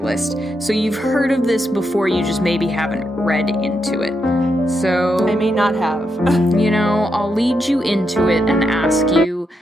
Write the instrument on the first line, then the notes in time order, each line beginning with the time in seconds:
grand piano
Already playing: F2 D4
0.31 C5
0.68 A4
1.03 C4 C5
1.42 A4
1.77 F4
2.11 C#2 G#3
2.48 D#5
2.84 C#5
3.18 G#3 D#5
3.54 C#5
3.86 C#4 F4
4.23 F2 C4
4.58 D5
4.88 C5
5.19 A3 D5
5.55 C5
5.89 A4
6.19 F2 F3
6.54 D5
6.86 C5
7.19 D5
7.51 C5
7.84 A4
8.16 A1 A3
8.48 C#4 C#5
8.84 D#4 B4
9.16 E4 C#5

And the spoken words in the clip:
list. So you've heard of this before, you just maybe haven't read into it. So I may not have. you know, I'll lead you into it and ask you